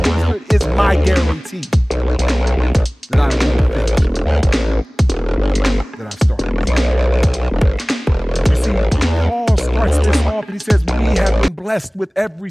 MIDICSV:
0, 0, Header, 1, 3, 480
1, 0, Start_track
1, 0, Key_signature, 1, "minor"
1, 0, Tempo, 560748
1, 1480, Time_signature, 4, 2, 24, 8
1, 9827, End_track
2, 0, Start_track
2, 0, Title_t, "Wobble bass"
2, 0, Program_c, 0, 39
2, 38, Note_on_c, 0, 40, 100
2, 265, Note_off_c, 0, 40, 0
2, 518, Note_on_c, 0, 35, 95
2, 745, Note_off_c, 0, 35, 0
2, 756, Note_on_c, 0, 38, 98
2, 1126, Note_off_c, 0, 38, 0
2, 1629, Note_on_c, 0, 35, 94
2, 1846, Note_off_c, 0, 35, 0
2, 1870, Note_on_c, 0, 35, 97
2, 2185, Note_off_c, 0, 35, 0
2, 2200, Note_on_c, 0, 35, 99
2, 2328, Note_off_c, 0, 35, 0
2, 2351, Note_on_c, 0, 33, 88
2, 2425, Note_off_c, 0, 33, 0
2, 2678, Note_on_c, 0, 35, 95
2, 3145, Note_off_c, 0, 35, 0
2, 3160, Note_on_c, 0, 33, 100
2, 3386, Note_off_c, 0, 33, 0
2, 3399, Note_on_c, 0, 28, 95
2, 3625, Note_off_c, 0, 28, 0
2, 3642, Note_on_c, 0, 38, 98
2, 3769, Note_off_c, 0, 38, 0
2, 3790, Note_on_c, 0, 31, 91
2, 3865, Note_off_c, 0, 31, 0
2, 3881, Note_on_c, 0, 33, 95
2, 4106, Note_off_c, 0, 33, 0
2, 4359, Note_on_c, 0, 28, 97
2, 4585, Note_off_c, 0, 28, 0
2, 4600, Note_on_c, 0, 31, 97
2, 4968, Note_off_c, 0, 31, 0
2, 5469, Note_on_c, 0, 28, 97
2, 5686, Note_off_c, 0, 28, 0
2, 5709, Note_on_c, 0, 35, 97
2, 6406, Note_off_c, 0, 35, 0
2, 6429, Note_on_c, 0, 28, 98
2, 6504, Note_off_c, 0, 28, 0
2, 6517, Note_on_c, 0, 31, 100
2, 6646, Note_off_c, 0, 31, 0
2, 6909, Note_on_c, 0, 28, 102
2, 7224, Note_off_c, 0, 28, 0
2, 7237, Note_on_c, 0, 35, 94
2, 7464, Note_off_c, 0, 35, 0
2, 7479, Note_on_c, 0, 33, 101
2, 7607, Note_off_c, 0, 33, 0
2, 7629, Note_on_c, 0, 38, 95
2, 7704, Note_off_c, 0, 38, 0
2, 7719, Note_on_c, 0, 40, 98
2, 7945, Note_off_c, 0, 40, 0
2, 8198, Note_on_c, 0, 35, 100
2, 8425, Note_off_c, 0, 35, 0
2, 8438, Note_on_c, 0, 38, 98
2, 8807, Note_off_c, 0, 38, 0
2, 9310, Note_on_c, 0, 35, 97
2, 9527, Note_off_c, 0, 35, 0
2, 9550, Note_on_c, 0, 33, 92
2, 9827, Note_off_c, 0, 33, 0
2, 9827, End_track
3, 0, Start_track
3, 0, Title_t, "Drums"
3, 42, Note_on_c, 9, 38, 119
3, 42, Note_on_c, 9, 42, 66
3, 128, Note_off_c, 9, 38, 0
3, 128, Note_off_c, 9, 42, 0
3, 195, Note_on_c, 9, 37, 40
3, 281, Note_off_c, 9, 37, 0
3, 430, Note_on_c, 9, 36, 107
3, 434, Note_on_c, 9, 42, 51
3, 516, Note_off_c, 9, 36, 0
3, 520, Note_off_c, 9, 42, 0
3, 520, Note_on_c, 9, 42, 68
3, 606, Note_off_c, 9, 42, 0
3, 913, Note_on_c, 9, 42, 50
3, 999, Note_off_c, 9, 42, 0
3, 1001, Note_on_c, 9, 38, 127
3, 1001, Note_on_c, 9, 42, 68
3, 1087, Note_off_c, 9, 38, 0
3, 1087, Note_off_c, 9, 42, 0
3, 1243, Note_on_c, 9, 37, 38
3, 1329, Note_off_c, 9, 37, 0
3, 1394, Note_on_c, 9, 42, 54
3, 1478, Note_on_c, 9, 36, 118
3, 1480, Note_off_c, 9, 42, 0
3, 1483, Note_on_c, 9, 42, 63
3, 1564, Note_off_c, 9, 36, 0
3, 1569, Note_off_c, 9, 42, 0
3, 1636, Note_on_c, 9, 42, 36
3, 1721, Note_off_c, 9, 42, 0
3, 1876, Note_on_c, 9, 42, 50
3, 1962, Note_off_c, 9, 42, 0
3, 1963, Note_on_c, 9, 38, 121
3, 1963, Note_on_c, 9, 42, 62
3, 2049, Note_off_c, 9, 38, 0
3, 2049, Note_off_c, 9, 42, 0
3, 2115, Note_on_c, 9, 37, 38
3, 2115, Note_on_c, 9, 42, 37
3, 2201, Note_off_c, 9, 37, 0
3, 2201, Note_off_c, 9, 42, 0
3, 2352, Note_on_c, 9, 36, 105
3, 2356, Note_on_c, 9, 42, 52
3, 2437, Note_off_c, 9, 36, 0
3, 2441, Note_off_c, 9, 42, 0
3, 2445, Note_on_c, 9, 42, 65
3, 2530, Note_off_c, 9, 42, 0
3, 2594, Note_on_c, 9, 42, 37
3, 2680, Note_off_c, 9, 42, 0
3, 2680, Note_on_c, 9, 36, 104
3, 2765, Note_off_c, 9, 36, 0
3, 2835, Note_on_c, 9, 38, 37
3, 2835, Note_on_c, 9, 42, 50
3, 2921, Note_off_c, 9, 38, 0
3, 2921, Note_off_c, 9, 42, 0
3, 2922, Note_on_c, 9, 38, 124
3, 2922, Note_on_c, 9, 42, 66
3, 3008, Note_off_c, 9, 38, 0
3, 3008, Note_off_c, 9, 42, 0
3, 3072, Note_on_c, 9, 36, 62
3, 3157, Note_off_c, 9, 36, 0
3, 3316, Note_on_c, 9, 42, 53
3, 3400, Note_on_c, 9, 36, 112
3, 3402, Note_off_c, 9, 42, 0
3, 3404, Note_on_c, 9, 42, 61
3, 3485, Note_off_c, 9, 36, 0
3, 3490, Note_off_c, 9, 42, 0
3, 3556, Note_on_c, 9, 42, 35
3, 3642, Note_off_c, 9, 42, 0
3, 3791, Note_on_c, 9, 36, 61
3, 3793, Note_on_c, 9, 42, 49
3, 3877, Note_off_c, 9, 36, 0
3, 3879, Note_off_c, 9, 42, 0
3, 3882, Note_on_c, 9, 38, 117
3, 3882, Note_on_c, 9, 42, 62
3, 3968, Note_off_c, 9, 38, 0
3, 3968, Note_off_c, 9, 42, 0
3, 4034, Note_on_c, 9, 37, 36
3, 4120, Note_off_c, 9, 37, 0
3, 4271, Note_on_c, 9, 36, 99
3, 4273, Note_on_c, 9, 42, 48
3, 4357, Note_off_c, 9, 36, 0
3, 4359, Note_off_c, 9, 42, 0
3, 4362, Note_on_c, 9, 42, 63
3, 4447, Note_off_c, 9, 42, 0
3, 4753, Note_on_c, 9, 42, 50
3, 4839, Note_off_c, 9, 42, 0
3, 4842, Note_on_c, 9, 38, 127
3, 4842, Note_on_c, 9, 42, 66
3, 4928, Note_off_c, 9, 38, 0
3, 4928, Note_off_c, 9, 42, 0
3, 5079, Note_on_c, 9, 37, 38
3, 5165, Note_off_c, 9, 37, 0
3, 5233, Note_on_c, 9, 42, 49
3, 5317, Note_on_c, 9, 36, 109
3, 5318, Note_off_c, 9, 42, 0
3, 5320, Note_on_c, 9, 42, 64
3, 5403, Note_off_c, 9, 36, 0
3, 5406, Note_off_c, 9, 42, 0
3, 5472, Note_on_c, 9, 42, 35
3, 5558, Note_off_c, 9, 42, 0
3, 5711, Note_on_c, 9, 42, 50
3, 5797, Note_off_c, 9, 42, 0
3, 5799, Note_on_c, 9, 38, 111
3, 5799, Note_on_c, 9, 42, 60
3, 5885, Note_off_c, 9, 38, 0
3, 5885, Note_off_c, 9, 42, 0
3, 5952, Note_on_c, 9, 37, 37
3, 5977, Note_off_c, 9, 37, 0
3, 5977, Note_on_c, 9, 37, 30
3, 5998, Note_off_c, 9, 37, 0
3, 5998, Note_on_c, 9, 37, 26
3, 6019, Note_off_c, 9, 37, 0
3, 6019, Note_on_c, 9, 37, 21
3, 6105, Note_off_c, 9, 37, 0
3, 6189, Note_on_c, 9, 36, 100
3, 6192, Note_on_c, 9, 42, 51
3, 6274, Note_off_c, 9, 36, 0
3, 6278, Note_off_c, 9, 42, 0
3, 6281, Note_on_c, 9, 42, 62
3, 6366, Note_off_c, 9, 42, 0
3, 6517, Note_on_c, 9, 36, 96
3, 6603, Note_off_c, 9, 36, 0
3, 6674, Note_on_c, 9, 38, 34
3, 6674, Note_on_c, 9, 42, 49
3, 6760, Note_off_c, 9, 38, 0
3, 6760, Note_off_c, 9, 42, 0
3, 6760, Note_on_c, 9, 38, 117
3, 6760, Note_on_c, 9, 42, 65
3, 6846, Note_off_c, 9, 38, 0
3, 6846, Note_off_c, 9, 42, 0
3, 6909, Note_on_c, 9, 36, 60
3, 6995, Note_off_c, 9, 36, 0
3, 7153, Note_on_c, 9, 42, 49
3, 7237, Note_on_c, 9, 36, 108
3, 7238, Note_off_c, 9, 42, 0
3, 7242, Note_on_c, 9, 42, 64
3, 7323, Note_off_c, 9, 36, 0
3, 7327, Note_off_c, 9, 42, 0
3, 7394, Note_on_c, 9, 42, 37
3, 7479, Note_off_c, 9, 42, 0
3, 7630, Note_on_c, 9, 36, 58
3, 7634, Note_on_c, 9, 42, 52
3, 7716, Note_off_c, 9, 36, 0
3, 7720, Note_off_c, 9, 42, 0
3, 7722, Note_on_c, 9, 38, 111
3, 7722, Note_on_c, 9, 42, 63
3, 7807, Note_off_c, 9, 38, 0
3, 7807, Note_off_c, 9, 42, 0
3, 7874, Note_on_c, 9, 37, 40
3, 7960, Note_off_c, 9, 37, 0
3, 8111, Note_on_c, 9, 36, 93
3, 8115, Note_on_c, 9, 42, 50
3, 8196, Note_off_c, 9, 36, 0
3, 8200, Note_off_c, 9, 42, 0
3, 8201, Note_on_c, 9, 42, 64
3, 8287, Note_off_c, 9, 42, 0
3, 8593, Note_on_c, 9, 42, 53
3, 8679, Note_off_c, 9, 42, 0
3, 8682, Note_on_c, 9, 38, 119
3, 8682, Note_on_c, 9, 42, 69
3, 8768, Note_off_c, 9, 38, 0
3, 8768, Note_off_c, 9, 42, 0
3, 8924, Note_on_c, 9, 37, 40
3, 8974, Note_off_c, 9, 37, 0
3, 8974, Note_on_c, 9, 37, 31
3, 9004, Note_off_c, 9, 37, 0
3, 9004, Note_on_c, 9, 37, 27
3, 9075, Note_off_c, 9, 37, 0
3, 9075, Note_on_c, 9, 37, 22
3, 9075, Note_on_c, 9, 42, 50
3, 9083, Note_off_c, 9, 37, 0
3, 9083, Note_on_c, 9, 37, 18
3, 9134, Note_off_c, 9, 37, 0
3, 9134, Note_on_c, 9, 37, 15
3, 9159, Note_on_c, 9, 36, 112
3, 9161, Note_off_c, 9, 42, 0
3, 9164, Note_off_c, 9, 37, 0
3, 9164, Note_on_c, 9, 37, 40
3, 9164, Note_on_c, 9, 42, 67
3, 9245, Note_off_c, 9, 36, 0
3, 9249, Note_off_c, 9, 37, 0
3, 9249, Note_off_c, 9, 42, 0
3, 9316, Note_on_c, 9, 42, 38
3, 9401, Note_off_c, 9, 42, 0
3, 9554, Note_on_c, 9, 42, 53
3, 9640, Note_off_c, 9, 42, 0
3, 9642, Note_on_c, 9, 42, 64
3, 9727, Note_off_c, 9, 42, 0
3, 9794, Note_on_c, 9, 37, 43
3, 9794, Note_on_c, 9, 38, 115
3, 9794, Note_on_c, 9, 42, 37
3, 9827, Note_off_c, 9, 37, 0
3, 9827, Note_off_c, 9, 38, 0
3, 9827, Note_off_c, 9, 42, 0
3, 9827, End_track
0, 0, End_of_file